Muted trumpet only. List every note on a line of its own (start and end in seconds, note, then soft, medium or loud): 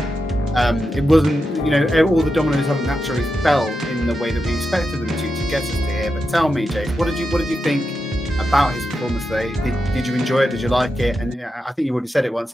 0.00 0.27 F#4 medium
2.18 2.25 A4 medium
2.24 3.20 A#4 medium
3.19 3.69 D5 loud
3.68 4.13 C5 medium
4.14 4.43 A#4 medium
4.46 4.99 D#5 loud
5.05 5.11 C5 medium
5.10 6.37 C#5 loud
7.02 7.67 D#5 loud
7.65 8.28 C#5 loud
8.30 8.95 C5 loud
8.93 9.56 G#4 medium
9.58 10.80 F#4 medium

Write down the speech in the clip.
um, it wasn't, you know, all the dominoes haven't naturally fell in the way that we expected them to to get us to here. But tell me, Jace, what did you what did you think about his performance today? Did did you enjoy it? Did you like it? And I think you already said it once.